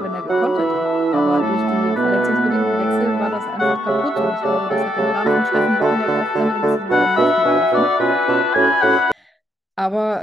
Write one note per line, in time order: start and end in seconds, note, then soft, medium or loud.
0.01 0.29 D6 soft
0.29 0.59 F#3 medium
0.29 0.43 F#4 medium
0.29 0.56 F#4 medium
0.29 0.42 F#5 medium
0.29 0.87 B5 medium
0.57 1.15 E3 medium
0.57 1.12 E4 medium
0.57 1.15 E4 medium
0.57 1.15 E5 medium
0.85 1.14 A5 soft
1.13 1.42 D3 medium
1.13 1.43 D4 medium
1.13 1.41 D5 medium
1.13 1.41 B5 medium
1.40 1.96 A2 medium
1.40 1.96 A3 medium
1.40 1.95 A4 medium
1.40 1.69 A5 medium
1.68 1.95 F#5 medium
1.96 2.54 B2 medium
1.96 2.54 B3 medium
1.96 2.51 B3 medium
1.96 2.50 B4 medium
1.96 2.52 E5 medium
2.50 3.34 A2 medium
2.50 3.34 A3 medium
2.50 3.33 A3 medium
2.50 3.32 A4 medium
2.50 2.80 F#5 soft
2.78 3.06 G5 medium
3.05 3.34 A5 medium
3.33 3.58 B5 medium
3.59 3.73 C#3 medium
3.59 3.74 A3 medium
3.59 3.74 G4 medium
3.59 3.72 F#5 medium
3.59 4.14 C#6 medium
3.88 4.01 C#3 medium
3.88 4.01 A3 soft
3.88 4.01 G4 medium
3.88 4.45 E5 medium
4.14 4.28 C#3 medium
4.14 4.29 A3 medium
4.14 4.28 G4 medium
4.14 4.72 A5 medium
4.43 4.56 C#3 medium
4.43 4.56 A3 soft
4.43 4.55 G4 medium
4.43 4.70 D5 medium
4.70 4.83 C#3 medium
4.70 4.83 A3 medium
4.70 4.82 G4 medium
4.70 5.28 A4 medium
4.70 5.00 G5 medium
4.97 5.11 C#3 medium
4.97 5.12 A3 medium
4.97 5.10 G4 medium
4.97 5.26 A5 medium
5.25 5.38 D3 medium
5.25 5.39 A3 medium
5.25 5.38 F#4 medium
5.25 5.81 B4 medium
5.25 5.53 F#5 medium
5.52 5.66 D3 medium
5.52 5.66 A3 medium
5.52 5.64 F#4 medium
5.52 5.81 G5 medium
5.80 5.93 D3 medium
5.80 5.95 A3 medium
5.80 5.93 F#4 medium
5.80 6.62 A4 medium
5.80 6.62 A5 medium
6.06 6.20 D3 medium
6.06 6.22 A3 medium
6.06 6.19 F#4 medium
6.34 6.47 D3 medium
6.34 6.49 A3 medium
6.34 6.47 F#4 medium
6.62 6.75 D3 medium
6.62 6.76 A3 medium
6.62 6.76 F#4 medium
6.90 7.03 B2 medium
6.90 7.04 D4 medium
6.90 7.02 F#4 medium
6.90 7.16 F#5 loud
6.90 7.42 B5 medium
7.16 7.30 B2 medium
7.16 7.30 D4 medium
7.16 7.30 F#4 medium
7.16 7.71 E5 loud
7.44 7.57 B2 medium
7.44 7.58 D4 medium
7.44 7.58 F#4 medium
7.44 7.75 G#5 medium
7.71 7.84 B2 medium
7.71 7.85 D4 medium
7.71 7.85 F#4 medium
7.71 7.99 D5 loud
7.71 8.00 F#5 medium
7.99 8.12 B2 medium
7.99 8.13 C#4 medium
7.99 8.12 F4 medium
7.99 8.55 B4 loud
7.99 8.31 G#5 medium
8.28 8.40 B2 medium
8.28 8.40 C#4 medium
8.28 8.40 F4 medium
8.28 8.56 A5 medium
8.54 8.68 A2 medium
8.54 8.69 C#4 medium
8.54 8.69 F#4 medium
8.54 8.83 G#5 loud
8.54 9.12 B5 medium
8.82 8.95 A2 medium
8.82 8.96 C#4 medium
8.82 8.96 F#4 medium
8.82 9.12 F#5 loud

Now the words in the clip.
wenn er gekonnt hätte. Aber durch die verletzungsbedingten Wechsel war das einfach kaputt. Und ich glaube, das hat den Plan von Steffen Baumgart auch dann ein bisschen über den Haufen geworfen. Aber